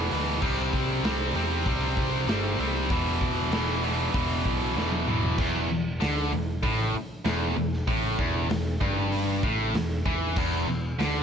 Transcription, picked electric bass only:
0.12 0.39 D2 medium
0.42 0.70 C2 medium
0.73 1.01 C2 medium
1.04 1.32 C2 medium
1.34 1.62 E2 medium
1.66 1.94 C2 medium
1.97 2.25 C2 medium
2.27 2.55 G1 medium
2.59 2.87 C2 medium
2.90 3.18 E1 loud
3.21 3.49 E1 medium
3.51 4.07 E1 medium
4.14 4.42 E1 medium
4.45 4.73 B1 medium
4.76 5.04 E1 medium
5.08 5.35 E1 medium
5.38 5.67 E1 medium
5.70 5.99 E1 medium
6.01 6.30 D2 medium
6.33 6.61 E1 medium
6.63 6.92 A1 medium
6.94 muted picked electric bass stroke soft
7.25 7.54 E1 medium
7.57 7.86 E1 medium
7.88 8.17 A1 medium
8.19 8.48 E1 medium
8.49 8.78 E1 medium
8.81 9.40 G1 loud
9.43 9.72 A1 medium
9.74 10.03 E1 medium
10.06 10.35 E2 medium
10.37 10.66 E1 loud
10.68 10.97 E1 medium
10.99 11.23 D2 medium

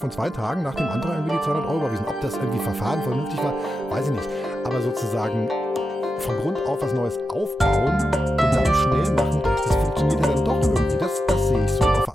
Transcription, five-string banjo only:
0.00 1.28 D3 medium
0.00 1.01 A#3 medium
0.00 0.22 F4 medium
0.00 0.49 G4 soft
0.22 0.76 F4 medium
0.49 2.06 G4 medium
0.76 1.81 F4 medium
1.02 1.54 A#3 soft
1.29 3.37 D3 medium
1.55 3.11 A#3 medium
1.81 2.33 F4 medium
2.07 2.59 G4 medium
2.33 2.86 F4 medium
2.59 4.16 G4 medium
2.86 3.91 F4 medium
3.12 3.64 A#3 soft
3.38 5.49 D3 medium
3.64 5.22 A#3 medium
3.91 4.44 F4 medium
4.18 4.70 G4 medium
4.44 4.97 F4 medium
4.71 6.28 G4 medium
4.97 6.03 F4 medium
5.23 5.76 A#3 medium
5.50 7.08 D3 medium
5.76 7.16 A#3 medium
6.03 6.55 F4 medium
6.29 6.82 G4 medium
6.55 7.58 F4 medium
6.82 7.58 G4 medium
7.61 9.69 D3 medium
7.87 8.38 F4 medium
8.13 9.17 A#3 medium
8.39 8.90 F4 medium
8.65 9.47 G4 medium
8.92 9.43 F4 medium
9.18 10.21 A#3 medium
9.44 9.57 F4 medium
9.57 10.75 G4 medium
9.70 11.80 D3 medium
9.97 10.48 F4 medium
10.23 11.27 A#3 medium
10.49 11.01 F4 medium
10.76 11.55 G4 medium
11.02 12.05 F4 medium
11.29 12.05 A#3 medium
11.55 12.05 G4 medium
11.81 12.05 D3 medium

